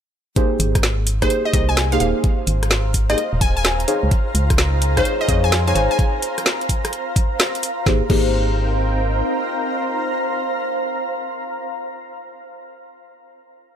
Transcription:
0.36 synth stab A#3 D#4 G4 G#4 C5, ambient pad C5, kick, closed hi-hat
0.51 ambient pad F5
0.60 fm bass G#1, open hi-hat
0.75 kick, cross-stick, closed hi-hat
0.83 snare
1.07 open hi-hat
1.22 synth stab A#3 D#4 G4 G#4 C5, synth pluck C5, kick, cross-stick, closed hi-hat
1.30 closed hi-hat
1.45 synth pluck D#5
1.53 fm bass C2, synth stab A#3 D#4 G4 G#4 C5, synth pluck D#5, kick, open hi-hat
1.69 synth pluck G#5
1.77 snare, closed hi-hat
1.92 synth stab A#3 D#4 G4 G#4 C5, synth pluck F5, ambient pad A#5, closed hi-hat
2.00 fm bass D#1, synth stab A#3 D#4 G4 G#4 C5, synth pluck F5, open hi-hat
2.24 kick, closed hi-hat
2.47 fm bass G#1, open hi-hat
2.63 cross-stick, closed hi-hat
2.71 snare
2.94 kick, open hi-hat
3.10 synth stab A#3 D#4 G4 G#4 C5, synth pluck D#5, cross-stick, closed hi-hat
3.18 closed hi-hat
3.33 fm bass D#1
3.41 synth pluck G#5, kick, open hi-hat
3.57 synth pluck G#5
3.65 snare, closed hi-hat
3.80 closed hi-hat
3.88 synth stab D#4 G#4 C5 C#5 F5, open hi-hat
4.03 fm bass C#2
4.11 string machine D#4 F4 G#4, kick, closed hi-hat
4.35 fm bass C#2, open hi-hat
4.50 kick, cross-stick, closed hi-hat
4.58 snare
4.82 open hi-hat
4.97 synth stab D#4 G#4 C5 C#5 F5, synth pluck C5, kick, cross-stick, closed hi-hat
5.05 closed hi-hat
5.21 synth pluck D#5
5.28 fm bass F2, synth stab D#4 G#4 C5 C#5 F5, synth pluck D#5, kick, open hi-hat
5.44 synth pluck G#5
5.52 snare, closed hi-hat
5.67 synth stab D#4 G#4 C5 C#5 F5, synth pluck G#5, closed hi-hat
5.75 fm bass G#1, synth stab D#4 G#4 C5 C#5 F5, synth pluck G#5, open hi-hat
5.91 synth pluck G#5
5.99 kick, closed hi-hat
6.22 open hi-hat
6.38 cross-stick, closed hi-hat
6.46 snare
6.61 closed hi-hat
6.69 kick, open hi-hat
6.85 cross-stick, closed hi-hat
6.93 closed hi-hat
7.16 kick, open hi-hat
7.40 snare, closed hi-hat
7.55 closed hi-hat
7.63 open hi-hat
7.86 fm bass G#1, synth stab A#3 D#4 G4 G#4 C5, string machine C4 D#4 A#4 G5, ambient pad C5, kick, snare
7.96 ambient pad F5
8.04 ambient pad A#5
8.10 fm bass G#1, synth stab A#3 D#4 G4 G#4 C5, kick, crash

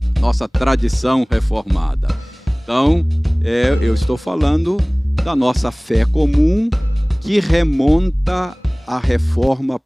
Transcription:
Already playing: sub bass A#1
0.02 closed hi-hat
0.16 sub bass A#1, kick, closed hi-hat
0.55 sub bass G#1, kick, cross-stick, closed hi-hat
0.79 closed hi-hat
0.93 kick, closed hi-hat
1.16 closed hi-hat
1.32 sub bass G#1, kick, closed hi-hat
1.55 closed hi-hat
1.70 sub bass F1, kick, closed hi-hat
1.95 sub bass F#1
2.09 kick, cross-stick, closed hi-hat
2.33 closed hi-hat
2.47 kick, open hi-hat
2.86 sub bass D#2, kick, closed hi-hat
3.11 closed hi-hat
3.24 sub bass D#2, kick, closed hi-hat
3.64 sub bass C#2, kick, cross-stick, closed hi-hat
3.87 closed hi-hat
4.02 kick, closed hi-hat
4.25 closed hi-hat
4.41 sub bass D#2, kick, closed hi-hat
4.64 closed hi-hat
4.79 sub bass C2, kick, closed hi-hat
5.04 sub bass C#2
5.17 kick, cross-stick, closed hi-hat
5.41 closed hi-hat
5.56 kick, open hi-hat
5.79 closed hi-hat
5.95 sub bass A#1, kick, closed hi-hat
6.20 closed hi-hat
6.33 sub bass A#1, kick, closed hi-hat
6.56 closed hi-hat
6.72 sub bass G#1, kick, cross-stick, closed hi-hat
6.96 closed hi-hat
7.10 kick, closed hi-hat
7.49 sub bass G#1, kick, closed hi-hat
7.72 closed hi-hat
7.88 sub bass F1, kick, closed hi-hat
8.13 sub bass F#1
8.26 kick, cross-stick, closed hi-hat
8.50 closed hi-hat
8.65 kick, open hi-hat
8.88 closed hi-hat
9.04 sub bass D#2, kick, closed hi-hat
9.28 closed hi-hat
9.42 sub bass D#2, kick, closed hi-hat

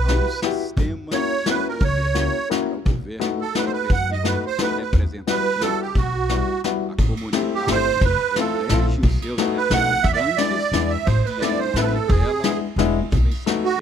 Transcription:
Already playing: upright bass B1, accordion B4
0.08 upright piano B3 E4 F#4 G4, snare, closed hi-hat
0.42 upright piano B3 E4 F#4 G4, snare, closed hi-hat
0.77 upright bass F#2, kick, closed hi-hat
1.11 upright piano A#3 C#4 E4 F#4, accordion C#5, snare, closed hi-hat
1.46 upright piano A#3 C#4 E4 F#4, accordion B4, snare, closed hi-hat
1.68 accordion A#4
1.80 upright bass C#2, accordion C#5, kick, closed hi-hat
2.14 upright piano A#3 C#4 E4 F#4, snare, closed hi-hat
2.50 upright piano A#3 C#4 E4 F#4, snare, closed hi-hat
2.85 upright bass B1, kick, closed hi-hat
3.20 upright piano A3 B3 D#4 F#4, snare, closed hi-hat
3.41 accordion A4
3.55 upright piano A3 B3 D#4 F#4, accordion B4, snare, closed hi-hat
3.66 accordion C5
3.73 accordion B4
3.90 upright bass F#2, accordion F#5, kick, closed hi-hat
4.12 accordion D#5
4.24 upright piano A3 B3 D#4 F#4, accordion B4, snare, closed hi-hat
4.47 accordion C5
4.59 upright piano A3 B3 D#4 F#4, accordion B4, snare, closed hi-hat
4.81 accordion B4
4.93 upright bass E2, kick, closed hi-hat
5.27 upright piano G3 B3 E4 F#4, accordion B4, snare, closed hi-hat
5.61 upright piano G3 B3 E4 F#4, accordion A4, snare, closed hi-hat
5.82 accordion G4
5.95 upright bass B1, accordion F#4, kick, closed hi-hat
6.29 upright piano G3 B3 E4 F#4, snare, closed hi-hat
6.64 upright piano G3 B3 E4 F#4, snare, closed hi-hat
6.98 upright bass A1, kick, ride
7.17 ride
7.33 upright piano A3 C4 E4 G4, snare, ride
7.54 accordion G4
7.67 upright bass G1, upright piano A3 C4 E4 G4, snare, ride
7.71 accordion C5
8.01 upright bass F1, accordion B4, kick, ride
8.36 upright piano A3 C4 E4 F4, accordion A4, snare, ride
8.69 upright bass A#1, upright piano A3 C4 E4 F4, snare, ride
9.03 upright bass B1, kick, ride
9.22 ride
9.38 upright piano A3 B3 D#4 F#4, snare, ride
9.57 accordion B4
9.70 upright bass B1, upright piano A3 B3 D#4 F#4, accordion F#5, snare, ride
10.04 upright bass E2, accordion E5, kick, ride
10.13 accordion D5 E5
10.37 upright piano G#3 B3 D4 E4, accordion D5, snare, ride
10.72 upright bass E2, upright piano G#3 B3 D4 E4, snare, ride
10.90 accordion E5
11.06 upright bass A1, accordion C5, kick, ride
11.25 accordion B4, ride
11.40 upright piano A3 B3 C4 E4, accordion D5, snare, ride
11.59 accordion C5
11.74 upright bass A1, upright piano A3 B3 C4 E4, accordion B4, snare, ride
11.81 accordion A4 B4
11.94 accordion A4
12.08 upright bass E1, accordion G#4, kick, ride
12.44 upright piano G#3 B3 D4 E4, snare, ride
12.76 upright bass E1, upright piano G#3 B3 D4 E4, snare, ride
13.12 upright bass B1, kick, ride
13.31 ride
13.46 upright piano A3 B3 D#4 F#4, snare, ride
13.65 accordion F#4

